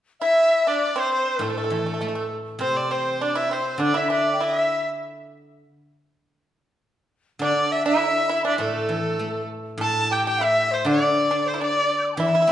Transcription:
0.20 pipa E4, dizi E5, erhu E5
0.67 pipa D4, dizi D5, erhu D5
0.96 pipa C4, dizi C5
1.00 erhu C5
1.14 erhu C5
1.36 guzheng A2, erhu C5
1.41 pipa A3, dizi A4
1.45 erhu A4
1.50 pipa A3
1.58 pipa A3
1.64 pipa A3
1.70 guzheng E3, pipa A3
1.79 pipa A3
1.86 pipa A3
1.94 pipa A3
2.01 pipa A3, guzheng A3
2.08 pipa A3
2.15 pipa A3
2.59 guzheng C3, pipa C4, dizi C5, erhu C5
2.77 erhu D5
2.91 pipa C4, dizi C5, erhu C5
3.20 pipa D4, dizi D5, erhu D5
3.35 pipa E4, erhu E5
3.51 pipa C4, dizi C5, erhu C5
3.78 guzheng D3, pipa D4, dizi D5
3.82 erhu D5
3.94 pipa E4, dizi E5, erhu E5
4.10 pipa D4, erhu D5
4.33 dizi G5
4.41 pipa E4, dizi E5, erhu E5
7.39 guzheng D3, pipa D4, dizi D5, erhu D5
7.72 dizi E5, erhu E5
7.86 pipa E4, erhu E5, dizi E5
8.29 pipa E4, dizi E5
8.45 pipa D4, erhu D5
8.58 guzheng A2, pipa A3, dizi A4, erhu A4
8.89 guzheng E3
9.19 guzheng A3
9.78 guzheng A2, pipa A4, dizi A5
9.82 erhu A5
10.11 pipa G4, dizi G5, erhu G5
10.26 pipa G4, dizi G5, erhu G5
10.40 pipa E4, dizi E5, erhu E5
10.71 dizi C5, erhu C5
10.85 guzheng D3, pipa D4, dizi D5
10.89 erhu D5
11.31 pipa D4
11.43 dizi C5 D5
11.48 erhu C5
11.54 pipa E4
11.60 pipa D4, dizi D5, erhu D5
11.96 dizi G6 A6
12.04 dizi D6 E6
12.09 dizi A5 C6
12.16 guzheng E3, pipa E4, dizi E5 G5
12.23 erhu E5
12.28 pipa E4
12.35 pipa E4
12.42 pipa E4
12.47 guzheng C4

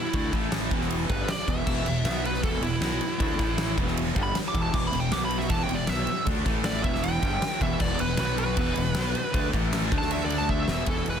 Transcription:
Already playing: lead electric guitar E4
0.13 fingered electric bass D2, distorted electric guitar D3 A3 D4, kick, ride
0.33 fingered electric bass A1, distorted electric guitar A2 E3 A3, kick, ride
0.52 snare, ride
0.71 fingered electric bass E1, distorted electric guitar E2 B2 E3, kick, ride
0.81 snare
0.91 ride
1.09 fingered electric bass G1, distorted electric guitar G2 D3 G3, lead electric guitar B4, kick, ride
1.28 lead electric guitar D5, muted fingered electric bass stroke, muted distorted electric guitar stroke, muted overdriven electric guitar stroke, snare, ride
1.48 fingered electric bass E1, distorted electric guitar E2 B2 E3, lead electric guitar E5, kick, ride
1.67 fingered electric bass E1, distorted electric guitar E2 B2 E3, kick, crash
1.85 fingered electric bass E1, distorted electric guitar E2 B2, ride
2.05 fingered electric bass B1, distorted electric guitar B2 F#3 B3, snare, ride
2.25 lead electric guitar B4, ride
2.34 snare
2.43 fingered electric bass E1, distorted electric guitar E2 B2 E3, lead electric guitar A4, kick, ride
2.62 fingered electric bass E1, distorted electric guitar E2 B2, lead electric guitar E4, ride
2.81 fingered electric bass B1, distorted electric guitar B2 F#3 B3, snare, ride
3.00 muted fingered electric bass stroke, muted distorted electric guitar stroke, muted overdriven electric guitar stroke, ride
3.20 fingered electric bass D2, distorted electric guitar D3 A3 D4, kick, ride
3.38 fingered electric bass A1, distorted electric guitar A2 E3 A3, kick, snare, ride
3.58 snare, ride
3.77 fingered electric bass E1, distorted electric guitar E2 B2 E3, kick, ride
3.87 snare
3.97 ride
4.16 fingered electric bass G1, distorted electric guitar G2 D3 G3, kick, ride
4.23 lead electric guitar B5
4.35 muted distorted electric guitar stroke, muted fingered electric bass stroke, muted overdriven electric guitar stroke, snare, ride
4.48 lead electric guitar D6
4.55 fingered electric bass E1, distorted electric guitar E2 B2 E3, kick, ride
4.62 lead electric guitar A5
4.74 fingered electric bass E1, distorted electric guitar E2 B2 E3, lead electric guitar D6, kick, crash
4.87 lead electric guitar B5
4.93 fingered electric bass E1, distorted electric guitar E2 B2, snare, ride
5.00 lead electric guitar G5
5.12 fingered electric bass B1, distorted electric guitar B2 F#3 B3, lead electric guitar D6, snare, ride
5.25 lead electric guitar B5
5.31 ride
5.38 lead electric guitar E5, snare
5.50 fingered electric bass E1, distorted electric guitar E2 B2 E3, lead electric guitar A5, kick, ride
5.63 lead electric guitar G5
5.69 fingered electric bass E1, distorted electric guitar E2 B2, ride
5.75 lead electric guitar D5
5.87 fingered electric bass B1, distorted electric guitar B2 F#3 B3, lead electric guitar E5, snare, ride
6.07 muted distorted electric guitar stroke, muted overdriven electric guitar stroke, muted fingered electric bass stroke, ride
6.26 fingered electric bass D2, distorted electric guitar D3 A3 D4, kick, ride
6.45 fingered electric bass A1, distorted electric guitar A2 E3 A3, kick, snare, ride
6.64 lead electric guitar D5, snare, ride
6.84 fingered electric bass E1, distorted electric guitar E2 B2 E3, lead electric guitar E5, kick, ride
6.95 snare
7.03 lead electric guitar G5, ride
7.22 fingered electric bass G1, distorted electric guitar G2 D3 G3, kick, ride
7.42 muted overdriven electric guitar stroke, muted distorted electric guitar stroke, snare, ride
7.60 fingered electric bass E1, distorted electric guitar E2 B2 E3, lead electric guitar E5, kick, ride
7.79 fingered electric bass E1, distorted electric guitar E2 B2 E3, lead electric guitar D5, kick, crash
7.99 fingered electric bass E1, distorted electric guitar E2 B2, lead electric guitar B4, ride
8.17 fingered electric bass B1, distorted electric guitar B2 F#3 B3, lead electric guitar B4, snare, ride
8.38 lead electric guitar B4, ride
8.57 fingered electric bass E1, distorted electric guitar E2 B2 E3, kick, ride
8.76 fingered electric bass E1, distorted electric guitar E2 B2, ride
8.95 fingered electric bass B1, distorted electric guitar B2 F#3 B3, snare, ride
9.15 muted distorted electric guitar stroke, muted overdriven electric guitar stroke, muted fingered electric bass stroke, ride
9.32 fingered electric bass D2, distorted electric guitar D3 A3 D4, kick, ride
9.52 fingered electric bass A1, distorted electric guitar A2 E3 A3, kick, ride
9.73 snare, ride
9.90 fingered electric bass D2, distorted electric guitar D3 A3 D4, kick, ride
9.98 lead electric guitar A5, snare
10.11 lead electric guitar E5, ride
10.25 lead electric guitar D5
10.30 ride
10.38 lead electric guitar A5
10.49 lead electric guitar E5, kick
10.63 lead electric guitar E5
10.68 fingered electric bass E1, distorted electric guitar E2 B2 E3, snare
10.86 fingered electric bass E1, distorted electric guitar E2 B2 E3, lead electric guitar A4, kick, ride
11.06 fingered electric bass E1, distorted electric guitar E2 B2 E3, lead electric guitar B4, ride

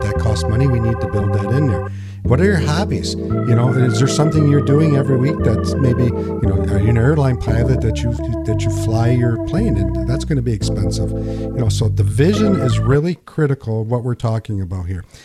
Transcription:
Already playing: fingered electric bass D2, tonewheel organ G4 C5
0.16 fingered electric bass E2
1.21 fingered electric bass G2
2.25 fingered electric bass F2, tonewheel organ E3 G3 A3
3.30 fingered electric bass A2, tonewheel organ E5
3.67 tonewheel organ F5
4.00 tonewheel organ E5
4.34 fingered electric bass G2, tonewheel organ D#5
4.69 tonewheel organ D5
5.05 tonewheel organ C5
5.39 fingered electric bass F2, tonewheel organ D5
5.75 tonewheel organ C5
6.10 tonewheel organ A4
6.43 fingered electric bass E2, tonewheel organ G3 G#3 D4 G4
6.80 tonewheel organ G#4
7.14 tonewheel organ G4
7.47 fingered electric bass D2, tonewheel organ G3 G#3 D4 E4
7.83 tonewheel organ D4
8.19 tonewheel organ E4
8.52 fingered electric bass G1
9.57 fingered electric bass B1
10.61 fingered electric bass A1, tonewheel organ E3 A3 C4
11.67 fingered electric bass G1
12.33 tonewheel organ E3 A3 C4 D#5 E5
12.70 fingered electric bass A1, tonewheel organ D5
12.90 tonewheel organ C5

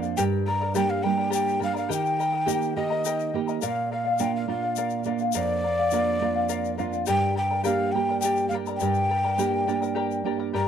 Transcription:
Already playing: nylon-string guitar F2 F3 A#3 D4
0.02 charango D5 F5, shaker
0.17 nylon-string guitar G2, charango G4 A#4 D5 G5 A#5, quena G5, shaker
0.46 charango A#4 D5 G5 A#5, quena A#5
0.61 charango A#4 D5 A#5
0.75 nylon-string guitar G3 A#3 D4, charango G4 A#4 D5 G5 A#5, quena G5, shaker
0.90 quena F5
1.03 nylon-string guitar G3 A#3 D4, charango A#4 D5 G5 A#5, quena G5
1.17 charango A#4 D5 A#5
1.30 charango G4 A#4 D5 G5 A#5, quena G5, shaker
1.48 shaker
1.59 nylon-string guitar G3 A#3 D4, charango A#4 D5 G5 A#5, shaker
1.64 quena F5
1.74 charango A#4 D5 A#5, quena F5, shaker
1.89 nylon-string guitar D#3, charango G4 A#4 D#5 G5 A#5, quena G5, shaker
2.06 shaker
2.19 charango A#4 D#5 G5 A#5, shaker
2.32 charango A#4 D#5 A#5
2.46 nylon-string guitar A#3 D#4 G4, charango G4 A#4 D#5 G5 A#5, shaker
2.62 shaker
2.76 nylon-string guitar A#3 D#4 G4, charango A#4 D#5 G5 A#5, quena D#5
2.90 charango A#4 D#5 A#5
3.05 charango G4 A#4 D#5 G5 A#5, shaker
3.20 shaker
3.34 nylon-string guitar A#3 D#4 G4, charango A#4 D#5 G5 A#5
3.48 charango A#4 D#5 A#5, shaker
3.62 nylon-string guitar A#2, charango A#4 D5 F5, quena F5, shaker
3.91 charango A#4 D5 F5, quena F5
4.05 charango D5 F5
4.19 nylon-string guitar A#3 D4 F4, charango A#4 D5 F5, quena G5, shaker
4.36 quena F5
4.48 nylon-string guitar A#3 D4 F4, charango A#4 D5 F5, quena F5
4.62 charango D5 F5
4.76 charango A#4 D5 F5, shaker
4.90 shaker
5.04 nylon-string guitar A#3 D4 F4, charango A#4 D5 F5, shaker
5.19 charango F5, shaker
5.23 charango D5
5.32 nylon-string guitar F2, charango A#4 D5 F5, quena D5, shaker
5.64 charango A#4 D5 F5
5.79 charango D5 F5
5.91 nylon-string guitar A#3 D4 F4, charango A#4 D5 F5, shaker
6.21 nylon-string guitar A#3 D4 F4, charango A#4 D5 F5
6.36 charango D5 F5
6.49 charango A#4 D5 F5, shaker
6.65 shaker
6.78 nylon-string guitar A#3 D4 F4, charango A#4 D5 F5, shaker
6.93 charango D5 F5, shaker
7.06 nylon-string guitar G2, charango G4 A#4 D5 G5 A#5, quena G5, shaker
7.35 charango A#4 D5 G5 A#5, quena G5
7.51 charango A#4 D5 A#5
7.64 nylon-string guitar A#3 D4 G4, charango G4 A#4 D5 G5 A#5, quena F5, shaker
7.92 nylon-string guitar A#3 D4 G4, charango A#4 D5 G5 A#5, quena G5
8.09 charango A#4 D5 A#5
8.20 charango G4 A#4 A#5, quena G5, shaker
8.24 charango D5 G5
8.36 shaker
8.49 nylon-string guitar A#3 D4 G4, quena F5, shaker
8.53 charango A#4 D5 G5 A#5
8.66 charango A#4 D5 A#5, shaker
8.76 quena G5, shaker
8.81 nylon-string guitar G2, charango G4 A#4 D5 G5 A#5
8.94 shaker
9.09 charango A#4 D5 G5 A#5
9.24 charango A#4 D5 A#5
9.38 nylon-string guitar A#3 D4 G4, charango G4 A#4 D5 G5 A#5, shaker
9.67 nylon-string guitar A#3 D4 G4, charango A#4 D5 G5 A#5, shaker
9.82 charango A#4 D5 A#5, shaker
9.95 charango G4 A#4 D5 G5 A#5
10.11 shaker
10.24 nylon-string guitar A#3 D4 G4, charango A#4 D5 G5 A#5
10.39 charango A#4 D5 A#5
10.53 nylon-string guitar G2, charango G4 A#4 D5 G5 A#5, quena A#5

